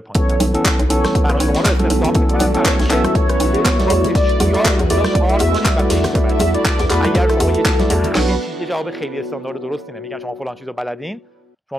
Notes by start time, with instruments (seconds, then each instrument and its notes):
0.15 tine electric piano E3 B3 C#4 A4, string machine A3 C#4 E4 F#4 B4, ambient pad B3, soft synth lead C#5, kick, closed hi-hat
0.30 closed hi-hat
0.40 fm bass B1, closed hi-hat, open hi-hat, high conga
0.54 tine electric piano E3 B3 C#4 A4, ambient pad F#4, closed hi-hat
0.65 kick, snare, clap, closed hi-hat
0.79 fm bass B1, closed hi-hat
0.90 fm bass B1, tine electric piano E3 B3 C#4 A4, soft synth lead C#5, closed hi-hat, open hi-hat
1.04 ambient pad C#6, cross-stick, snare, closed hi-hat, high conga
1.15 kick, closed hi-hat
1.29 tine electric piano E3 B3 C#4 B4, soft synth lead C#5, cross-stick, closed hi-hat
1.40 fm bass B1, closed hi-hat, open hi-hat
1.55 snare, closed hi-hat
1.64 kick, snare, clap, closed hi-hat
1.79 tine electric piano E3 B3 C#4 A4, closed hi-hat, high conga
1.85 ambient pad E5
1.90 fm bass B1, closed hi-hat, open hi-hat
2.04 closed hi-hat, low conga
2.15 tine electric piano E3 B3 C#4 A4, string machine A4, kick, closed hi-hat
2.29 soft synth lead D5, closed hi-hat
2.40 fm bass B1, closed hi-hat, open hi-hat, high conga
2.54 tine electric piano E3 B3 C#4 A4, soft synth lead C#5, closed hi-hat
2.65 kick, snare, clap, closed hi-hat
2.79 fm bass B1, snare, closed hi-hat
2.90 fm bass B1, tine electric piano E3 B3 C#4 A4, soft synth lead E5, clap, closed hi-hat, open hi-hat
3.04 cross-stick, closed hi-hat, high conga
3.15 soft synth lead C#5, kick, closed hi-hat
3.29 tine electric piano E3 B3 C#4 B4, cross-stick, closed hi-hat
3.40 fm bass B1, closed hi-hat, open hi-hat
3.54 closed hi-hat
3.65 kick, snare, clap, closed hi-hat
3.79 tine electric piano A3 E4 F#4 D5, snare, closed hi-hat, high conga
3.90 fm bass E2, string machine A3 D4 B4, ambient pad E4, closed hi-hat, open hi-hat
4.04 closed hi-hat, low conga
4.12 tine electric piano A3 E4 F#4 D5, soft synth lead D5, ambient pad F#5, kick, closed hi-hat
4.29 closed hi-hat
4.40 fm bass E2, closed hi-hat, open hi-hat, high conga
4.54 tine electric piano A3 E4 F#4 D5, closed hi-hat
4.61 ambient pad B4
4.65 kick, snare, clap, closed hi-hat
4.79 fm bass E2, closed hi-hat
4.90 fm bass E2, tine electric piano A3 E4 F#4 D5, soft synth lead D5, closed hi-hat, open hi-hat
5.02 ambient pad A5, cross-stick, snare, closed hi-hat, high conga
5.15 kick, closed hi-hat
5.29 tine electric piano A3 E4 F#4 E5, soft synth lead E5, closed hi-hat
5.39 fm bass E2, closed hi-hat, open hi-hat
5.54 snare, closed hi-hat
5.65 kick, snare, clap, closed hi-hat
5.79 tine electric piano A3 E4 F#4 D5, closed hi-hat, high conga
5.90 fm bass E2, string machine A4, snare, closed hi-hat, open hi-hat
6.04 cross-stick, snare, closed hi-hat, low conga
6.15 tine electric piano A3 E4 F#4 D5, kick, closed hi-hat
6.29 soft synth lead E5, closed hi-hat
6.40 fm bass E2, closed hi-hat, open hi-hat, high conga
6.54 tine electric piano A3 E4 F#4 D5, soft synth lead D5, closed hi-hat
6.65 kick, snare, clap, closed hi-hat
6.79 fm bass E2, snare, closed hi-hat
6.90 fm bass E2, tine electric piano A3 E4 F#4 D5, soft synth lead B4, clap, closed hi-hat, open hi-hat
7.04 cross-stick, closed hi-hat, high conga
7.15 soft synth lead A4, kick, closed hi-hat
7.29 tine electric piano A3 E4 F#4 E5, cross-stick, closed hi-hat
7.40 fm bass E2, closed hi-hat, open hi-hat
7.54 closed hi-hat
7.65 kick, snare, clap, closed hi-hat
7.79 tine electric piano A3 E4 F#4 D5, snare, closed hi-hat, high conga
7.90 fm bass E2, closed hi-hat, open hi-hat
8.04 closed hi-hat, low conga
8.14 fm bass B1, tine electric piano F#3 B3 D4 F#4, string machine B3 D4 F#4 D5 F#5, ambient pad B3, soft synth lead B4, snare, crash
8.24 ambient pad F#4
8.32 ambient pad C#5
8.38 ambient pad D5